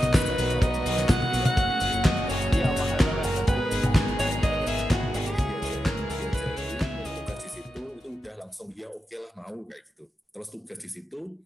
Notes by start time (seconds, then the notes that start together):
Already playing: B2 D#3 F#3 B3 D#4 F#4 B4 D#5
0.02 B1, closed hi-hat, high tom, cabasa
0.14 F#1 B4, kick, snare, clap, closed hi-hat, cabasa
0.26 B1, closed hi-hat
0.38 B1 B2 B3 D#4 F#4 B4, open hi-hat, cabasa
0.50 B2 B3 D#4 F#4 B4, closed hi-hat, cabasa
0.62 B1 D#5, kick, closed hi-hat, cabasa
0.74 cabasa
0.86 B1, open hi-hat, cabasa
0.98 snare, closed hi-hat, cabasa
1.09 B1 F#5, kick, snare, clap, closed hi-hat, cabasa
1.22 high tom
1.33 B1, open hi-hat, cabasa
1.45 F#5, closed hi-hat, high tom, cabasa
1.57 F#1 A#2 C#3 F#3 A#3 C#4 F#4, kick, closed hi-hat, cabasa
1.80 F#1, open hi-hat, cabasa
1.92 F#1, closed hi-hat, cabasa
2.04 F#2 D#5, kick, snare, clap, closed hi-hat, cabasa
2.17 F#1, closed hi-hat
2.29 F#1 F#3 A#3 C#4 F#4 C#5, open hi-hat, cabasa
2.41 F#3 A#3 C#4 F#4, closed hi-hat, cabasa
2.52 F#1 C#5, kick, closed hi-hat, cabasa
2.64 high tom
2.76 F#1, open hi-hat, cabasa
2.88 closed hi-hat, cabasa
3.00 F#1 A#4, kick, snare, clap, closed hi-hat, cabasa
3.24 F#1, open hi-hat, cabasa
3.36 closed hi-hat, cabasa
3.47 G#1 G#2 B2 D#3 G#3 B3 D#4 G#4 B4, kick, closed hi-hat, cabasa
3.71 G#1, open hi-hat, cabasa
3.83 G#1, closed hi-hat, high tom, cabasa
3.94 G#2, kick, snare, clap, closed hi-hat, cabasa
4.07 G#1, closed hi-hat
4.19 G#1 G#2 B3 D#4 G#4 B4 C#5, open hi-hat, cabasa
4.31 G#2 B3 D#4 G#4 B4, closed hi-hat, cabasa
4.43 G#1 D#5, kick, closed hi-hat, cabasa
4.67 G#1 E5, open hi-hat, cabasa
4.78 snare, closed hi-hat, cabasa
4.90 G#1 F#4, kick, snare, clap, closed hi-hat, cabasa
5.03 high tom
5.14 G#1, open hi-hat, cabasa
5.26 G#4, closed hi-hat, cabasa
5.38 C#2 C#3 E3 C#4 E4 G#4 C#5, kick, closed hi-hat, cabasa
5.62 C#2, open hi-hat, cabasa
5.73 C#2, closed hi-hat, cabasa
5.85 G#1 A#4, kick, snare, clap, closed hi-hat, cabasa
5.97 C#2, closed hi-hat
6.10 C#2 C#3 C#4 E4 G#4 A#4 C#5, open hi-hat, cabasa
6.21 C#3 C#4 E4 G#4 C#5, closed hi-hat, cabasa
6.33 C#2 B4, kick, closed hi-hat, cabasa
6.46 high tom
6.56 C#2 C#5, open hi-hat, cabasa
6.69 closed hi-hat, cabasa
6.80 C#2 E5, kick, snare, clap, closed hi-hat, cabasa
7.05 C#2 D#5, open hi-hat, cabasa
7.16 closed hi-hat, cabasa
7.28 B1 B2 D#3 F#3 B3 D#4 F#4 B4, kick, closed hi-hat, cabasa
7.40 closed hi-hat, cabasa
7.52 B1, open hi-hat, cabasa
7.64 B1, closed hi-hat, high tom, cabasa
7.76 F#1, kick, snare, clap, closed hi-hat, cabasa
7.88 B1, closed hi-hat, cabasa
8.00 B1 B2 B3 D#4 F#4 B4, open hi-hat, cabasa
8.12 B2 B3 D#4 F#4 B4, closed hi-hat, cabasa
8.24 B1, kick, closed hi-hat, cabasa
8.48 B1, open hi-hat, cabasa
8.59 B2 B3 D#4 F#4 B4, snare, closed hi-hat, cabasa
8.71 B1, kick, snare, clap, closed hi-hat, cabasa
8.83 closed hi-hat, high tom
8.95 F#1, open hi-hat, cabasa
9.07 closed hi-hat, cabasa